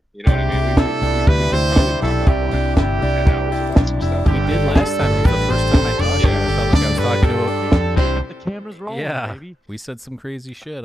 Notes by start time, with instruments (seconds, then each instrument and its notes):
0.26 fingered electric bass C2, clean electric guitar C3 G3 D4 E4 G4, trumpet G4, kick, closed hi-hat
0.51 fingered electric bass C2, clean electric guitar D4 E4 G4, open hi-hat
0.75 clean electric guitar G3 D4 E4 G4, trumpet A4, kick, snare, closed hi-hat
1.02 fingered electric bass C2, clean electric guitar D4 E4 G4, open hi-hat
1.27 fingered electric bass D2, clean electric guitar C3 G3 D4 E4 G4, trumpet B4, kick, closed hi-hat
1.50 fingered electric bass D2, clean electric guitar D4 E4 G4, trumpet C5, open hi-hat
1.76 clean electric guitar G3 D4 E4 G4, kick, snare, closed hi-hat
2.01 fingered electric bass B1, clean electric guitar D4 E4 G4, trumpet A4, open hi-hat
2.27 fingered electric bass C2, clean electric guitar C3 G3 D4 E4 G4, trumpet G4, kick, closed hi-hat
2.50 fingered electric bass C2, clean electric guitar D4 E4 G4, open hi-hat
2.75 fingered electric bass G1, clean electric guitar G3 D4 E4 G4, trumpet G4, kick, snare, closed hi-hat
3.00 fingered electric bass C2, clean electric guitar D4 E4 G4, open hi-hat
3.24 clean electric guitar C3 G3 D4 E4 G4, kick, closed hi-hat
3.49 clean electric guitar D4 E4 G4, open hi-hat
3.74 fingered electric bass B1, clean electric guitar G3 D4 E4 G4, kick, snare, closed hi-hat
3.99 fingered electric bass F1, clean electric guitar D4 E4 G4, open hi-hat
4.25 fingered electric bass G1, clean electric guitar G2 D3 G3 D4 G4 A4, trumpet G4, kick, closed hi-hat
4.49 fingered electric bass G1, clean electric guitar G3 D4 G4 A4, open hi-hat
4.72 clean electric guitar G3 D4 G4 A4, trumpet A4, kick, snare, closed hi-hat
4.99 fingered electric bass G1, clean electric guitar G3 D4 G4 A4, open hi-hat
5.24 fingered electric bass A1, clean electric guitar G2 D3 G3 D4 G4 A4, trumpet B4, kick, closed hi-hat
5.50 fingered electric bass A1, clean electric guitar G3 D4 G4 A4, trumpet C5, open hi-hat
5.74 clean electric guitar G3 D4 G4 A4, kick, snare, closed hi-hat
5.98 fingered electric bass F1, clean electric guitar G3 D4 G4 A4, trumpet D5, open hi-hat
6.23 fingered electric bass G1, clean electric guitar G2 D3 G3 D4 G4 A4, trumpet G4, kick, closed hi-hat
6.47 fingered electric bass G1, clean electric guitar G3 D4 G4 A4, open hi-hat
6.72 fingered electric bass D2, clean electric guitar G3 D4 G4 A4, trumpet D5, kick, snare, closed hi-hat
6.97 fingered electric bass G2, clean electric guitar G3 D4 G4 A4, trumpet B4, open hi-hat
7.22 clean electric guitar G2 D3 G3 D4 G4 A4, trumpet A4, kick, closed hi-hat
7.46 clean electric guitar G3 D4 G4 A4, open hi-hat
7.70 fingered electric bass F2, clean electric guitar G3 D4 G4 A4, kick, snare, closed hi-hat
7.95 fingered electric bass C2, clean electric guitar C3 E3 G3 C4 D4 E4 G4, trumpet C5, kick, crash